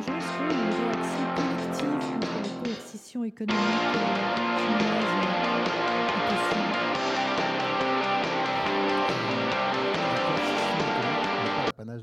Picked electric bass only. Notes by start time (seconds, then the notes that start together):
0.07 F2
0.50 F2
0.93 F2
1.36 F2
1.80 D2
2.22 F2
3.51 A#1
3.94 A#1
4.37 A#2
4.80 A#1
5.23 F2
5.66 A#1
6.09 A#1
6.52 F2
6.74 A#1
6.95 C2
7.38 C2
7.81 C3
8.23 C2
8.66 G2
9.09 C2
9.52 C2
9.94 A1
10.16 G1
10.37 G1
10.80 G1
11.24 G2
11.67 G1